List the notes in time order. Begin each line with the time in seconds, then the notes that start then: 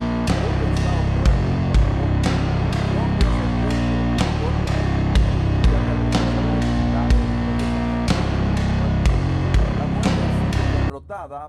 Already playing: A#1
0.27 C1, snare, ride
0.77 ride
1.25 F1, kick, ride
1.74 C1, kick, ride
2.23 snare, ride
2.72 C1, ride
3.21 A#1, kick, ride
3.70 ride
4.18 D1, snare, ride
4.67 C1, ride
5.15 C1, kick, ride
5.64 A#1, kick, ride
6.12 snare, ride
6.62 ride
7.10 kick, ride
7.59 ride
8.08 C1, snare, ride
8.57 ride
9.06 F1, kick, ride
9.54 C1, kick, ride
10.03 snare, ride
10.53 C1, ride